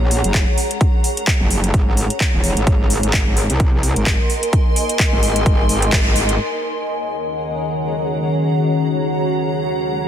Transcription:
Already playing: A#1 G#4 C#5 F#5 A#5
0.11 open hi-hat
0.24 F#1, closed hi-hat
0.34 kick, clap, closed hi-hat
0.58 open hi-hat
0.71 closed hi-hat
0.81 kick, closed hi-hat
1.04 open hi-hat
1.17 closed hi-hat
1.27 kick, clap, closed hi-hat
1.41 F#1
1.51 open hi-hat
1.64 closed hi-hat
1.74 G#1, kick, closed hi-hat
1.97 open hi-hat
2.10 closed hi-hat
2.20 kick, clap, closed hi-hat
2.34 E1
2.44 open hi-hat
2.57 G#1, closed hi-hat
2.67 G#1 A#4, kick, closed hi-hat
2.90 open hi-hat
3.03 G#1 D#5, closed hi-hat
3.13 C6, kick, clap, closed hi-hat
3.27 G#1
3.37 G#5, open hi-hat
3.50 C2, closed hi-hat
3.60 kick, closed hi-hat
3.83 open hi-hat
3.96 G#1, closed hi-hat
4.06 kick, clap, closed hi-hat
4.30 open hi-hat
4.43 closed hi-hat
4.53 kick, closed hi-hat
4.76 open hi-hat
4.89 closed hi-hat
4.99 kick, clap, closed hi-hat
5.13 G#1
5.23 open hi-hat
5.36 closed hi-hat
5.46 G#1, kick, closed hi-hat
5.69 G#1, open hi-hat
5.82 closed hi-hat
5.92 G#1, kick, clap, closed hi-hat
6.16 G#1, open hi-hat
6.29 closed hi-hat
6.39 D#3 C#4 F#4
6.52 C#5
6.57 F#5
6.65 G#4
6.88 A#5

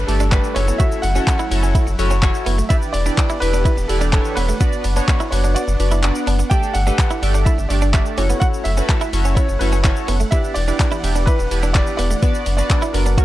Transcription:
Already playing: G3 A3 D4, downlifter
0.07 G1 A3 D4 G4 A4 D5, open hi-hat, shaker
0.20 D4, shaker
0.31 A3 D4 G4 A4 B4 D5, muted clean electric guitar stroke, kick, clap, closed hi-hat, shaker
0.44 shaker
0.54 F#1 F#3 C#4 E4 F#4 A4 C#5, open hi-hat, shaker
0.68 B3, shaker
0.78 F#4 E5, kick, closed hi-hat, shaker
0.92 shaker
1.02 F#1 F#5, muted clean electric guitar stroke, open hi-hat, shaker
1.15 C#4 E4 F#4 A4 C#5, shaker
1.27 kick, clap, closed hi-hat, shaker
1.39 E4, shaker
1.51 F#1 C#4 E4 F#4 A4 C#5, muted clean electric guitar stroke, open hi-hat, shaker
1.63 C#4, shaker
1.75 E4, kick, closed hi-hat, shaker
1.87 F#1, muted clean electric guitar stroke, shaker
1.99 F#1 C#4 E4 F#4 A4 C#5, open hi-hat, shaker
2.11 C#4, shaker
2.22 C#4 E4 F#4 A4 C#5, muted clean electric guitar stroke, kick, clap, closed hi-hat, shaker
2.34 shaker
2.46 F#1 B3, open hi-hat, shaker
2.58 A3, shaker
2.69 E3 B3 D4 E4 G4 B4 D5 E5 F#5, kick, closed hi-hat, shaker
2.82 shaker
2.93 E1 D5, muted clean electric guitar stroke, open hi-hat, shaker
3.06 D4 E4 G4 B4 D5, shaker
3.18 kick, clap, closed hi-hat, shaker
3.30 E4, shaker
3.40 E1 D4 E4 G4 B4 D5, muted clean electric guitar stroke, open hi-hat, shaker
3.54 D4, shaker
3.65 E4, kick, closed hi-hat, shaker
3.77 E1, muted clean electric guitar stroke, shaker
3.88 E1 D4 E4 G4 A4 B4 D5, open hi-hat, shaker
4.01 D4, shaker
4.12 D4 E4 G4 A4 B4 C#5, kick, clap, closed hi-hat, shaker
4.25 shaker
4.35 E1 B3 B4, open hi-hat, shaker
4.49 A3, shaker
4.60 B3 D4 F#4 B4 D5, kick, closed hi-hat, shaker
4.73 shaker
4.84 F#1, muted clean electric guitar stroke, open hi-hat, shaker
4.96 B3 D4 F#4 B4 C#5, shaker
5.08 kick, clap, closed hi-hat, shaker
5.20 E4, shaker
5.31 F#1 B3 D4 F#4 B4 C#5 D5, muted clean electric guitar stroke, open hi-hat, shaker
5.44 D4, shaker
5.55 F#4 D5, closed hi-hat, shaker
5.68 F#1, muted clean electric guitar stroke, shaker
5.79 F#1 B3 D4 F#4 B4 D5, open hi-hat, shaker
5.91 E4, shaker
6.03 B3 D4 F#4 B4 D5, muted clean electric guitar stroke, clap, closed hi-hat, shaker
6.15 shaker
6.27 F#1 D4, open hi-hat, shaker
6.39 B3, shaker
6.50 A3 D4 G4 A4 D5 G5, kick, closed hi-hat, shaker
6.63 shaker
6.73 G1 F#5, muted clean electric guitar stroke, open hi-hat, shaker
6.87 A3 D4 G4 A4 B4, shaker
6.99 kick, clap, closed hi-hat, shaker
7.11 E4, shaker
7.22 G1 A3 D4 G4 A4 D5, muted clean electric guitar stroke, open hi-hat, shaker
7.34 D4, shaker
7.45 E4 E5, kick, closed hi-hat, shaker
7.58 G1, muted clean electric guitar stroke, shaker
7.69 G1 A3 D4 G4 A4 D5, open hi-hat, shaker
7.82 D4, shaker
7.92 A3 D4 G4 A4 D5 E5, muted clean electric guitar stroke, kick, clap, closed hi-hat, shaker
8.06 shaker
8.18 F#1 A3 C#4 E4 F#4 A4 C#5 F#5, open hi-hat, shaker
8.30 B3, shaker
8.40 F#4 F#5, kick, closed hi-hat, shaker
8.54 shaker
8.64 F#1 E5, muted clean electric guitar stroke, open hi-hat, shaker
8.77 C#4 E4 F#4 A4 B4, shaker
8.89 kick, clap, closed hi-hat, shaker
9.01 E4, shaker
9.13 F#1 C#4 E4 F#4 A4 C#5, muted clean electric guitar stroke, open hi-hat, shaker
9.25 C#4, shaker
9.35 E4 C#5, kick, closed hi-hat, shaker
9.49 F#1, muted clean electric guitar stroke, shaker
9.59 F#1 C#4 E4 F#4 A4 B4 C#5, open hi-hat, shaker
9.72 C#4, shaker
9.83 C#4 E4 F#4 A4 C#5, muted clean electric guitar stroke, kick, clap, closed hi-hat, shaker
9.96 shaker
10.08 F#1 B3, open hi-hat, shaker
10.20 A3, shaker
10.31 E3 B3 D4 E4 G4 B4 D5 E5, kick, closed hi-hat, shaker
10.44 shaker
10.54 E1 D5, muted clean electric guitar stroke, open hi-hat, shaker
10.68 D4 E4 G4 B4 D5, shaker
10.80 kick, clap, closed hi-hat, shaker
10.92 E4, shaker
11.03 E1 D4 E4 G4 B4 D5, muted clean electric guitar stroke, open hi-hat, shaker
11.15 D4, shaker
11.26 E4 B4, kick, closed hi-hat, shaker
11.39 E1, muted clean electric guitar stroke, shaker
11.51 E1 D4 E4 G4 B4 D5, open hi-hat, shaker
11.63 D4, shaker
11.73 D4 E4 G4 B4 D5, muted clean electric guitar stroke, kick, clap, closed hi-hat, shaker
11.87 shaker
11.97 E1 B3 D5, open hi-hat, shaker
12.11 A3, shaker
12.22 B3 D4 F#4 B4 D5, kick, closed hi-hat, shaker
12.35 shaker
12.46 F#1, muted clean electric guitar stroke, open hi-hat, shaker
12.57 B3 D4 F#4 B4 D5, shaker
12.70 kick, clap, closed hi-hat, shaker
12.82 E4, shaker
12.93 F#1 B3 D4 F#4 A#4 B4 D5, muted clean electric guitar stroke, open hi-hat, shaker
13.06 D4, shaker
13.18 A#3 C#4 F#4 A#4 C#5, kick, closed hi-hat, shaker

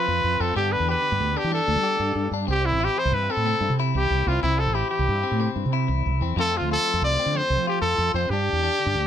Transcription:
Already playing: C4 F4 B4
0.06 F2 F3
0.24 F2
0.40 F2 C4 A4
0.55 G2 D3 B3 D4 G4
0.72 B4
0.80 E2
0.89 G4 B4
1.02 D3
1.12 G2
1.19 D2
1.36 D4 G4
1.44 E3
1.51 G2 D4 A4
1.67 D2
1.76 G3
1.83 G4
1.99 G2
2.15 G2
2.31 G2 D4
2.47 C2 C3 C4
2.51 G4
2.66 E4
2.71 A1
2.80 E4 G4
2.96 E3 C5
3.05 C2
3.12 G2 B4
3.30 C4 A4
3.36 A2
3.46 C3 C4
3.60 G2
3.69 C3
3.80 E4
3.94 C2 E3 G4
4.10 C2
4.26 C2 C4 F4
4.43 C2 C3 C4 E4
4.59 A4
4.66 A1
4.74 E4 G4
4.90 E3 G4
4.99 C2
5.08 G2
5.23 C4
5.31 A2
5.40 C3 C4
5.56 G2
5.65 C3
5.73 E4
5.88 C2 E3
6.05 C2
6.21 E2 C4
6.36 F2 F3 A3 C4 F4 A4
6.57 D2 F4
6.71 F4 A4
6.87 F3
6.93 F2
7.01 C2 D5
7.20 C4
7.26 D3
7.34 F2 C4 C5
7.50 C2
7.57 F3
7.67 F4 G4
7.81 F2 F3 A4
7.98 F2
8.14 F2 C4 C5
8.29 G2 D4 G4
8.52 E2
8.63 D4
8.79 D3
8.86 G2
8.94 D2

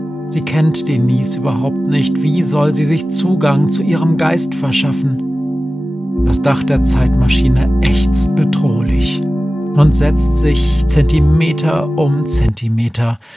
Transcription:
Already playing: D3 G3 C4 F4
6.18 A#1
6.75 A#1
8.87 A#1
9.83 A#1
11.17 D2
12.33 A#1

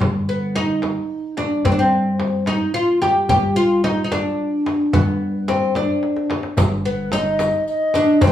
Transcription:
0.01 G1, tombak dum, frame drum
0.29 B3
0.56 D#4, tombak tek, frame drum
0.82 tombak tek, frame drum
1.37 D4, tombak tek, frame drum
1.65 G2 C4, tombak dum, frame drum
1.72 D4
1.79 C4
1.92 tombak ka
2.20 tombak tek, frame drum
2.46 D#4, tombak tek, frame drum
2.74 F4
3.02 G4, tombak tek, frame drum
3.29 G1 G4, tombak dum, frame drum
3.56 F4, tombak ka
3.84 D#4, tombak tek, frame drum
4.04 D#4
4.12 D4, tombak tek, frame drum
4.66 tombak tek, frame drum
4.93 G2 B3, frame drum, tombak dum
5.22 tombak ka
5.48 C4, tombak tek, frame drum
5.75 D4, tombak tek, frame drum
6.03 tombak tek
6.16 tombak ka
6.30 tombak tek, frame drum
6.43 tombak ka
6.57 G1, riq, tombak dum, frame drum
6.84 B3 B4, tombak ka
7.12 D#4 D#5, riq, tombak tek, frame drum
7.39 riq, tombak tek, frame drum
7.68 D#5, riq
7.94 D4, riq, frame drum
8.21 G2 C4 C5, riq, frame drum, tombak dum
8.27 B3

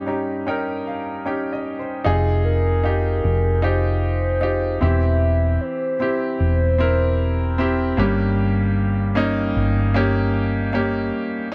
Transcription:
Already playing: G2 G3 C#4 D#4 G4
0.07 C#4 D#4 G4 A#5
0.47 C#4 D#4 A#4 G5
0.87 F5
1.26 C#4 D#4 G4 G5
1.53 D#5
1.79 C5
2.04 F1 C3 D#4 F4 G#4
2.45 A#4
2.84 D#4 F4 G4
3.25 F1
3.62 D#4 F4 G4 C5
4.01 C5
4.41 D#4 F4 G4
4.80 E1 E3 C4 E4 G4 E5
5.61 C5
6.00 C4 E4 G4
6.39 E1 C5
6.78 C4 E4 A#4
7.58 C4 E4 G4
7.97 G1 G2 G3 A#3 C#4 G4
9.15 A#3 C#4 D#4
9.57 G1
9.94 A#3 C#4 G4
10.73 A#3 C#4 G4

